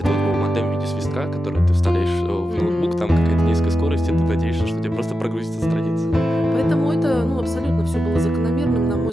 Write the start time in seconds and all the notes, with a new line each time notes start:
0.04 G2 D3 B3 D4 G4
0.34 G4
1.05 D3
1.55 F2
1.86 F4
2.58 F3
3.09 E2 E3 G#3 B3 G#4
3.38 G#4
4.09 E3
4.60 A2
4.92 E4
5.62 E3
6.13 A2 E3 A3 C4 E4
6.44 C4
6.63 E3
7.13 E2
7.43 E4
7.63 E2
7.94 B3
8.15 E3
8.66 B2
8.94 C3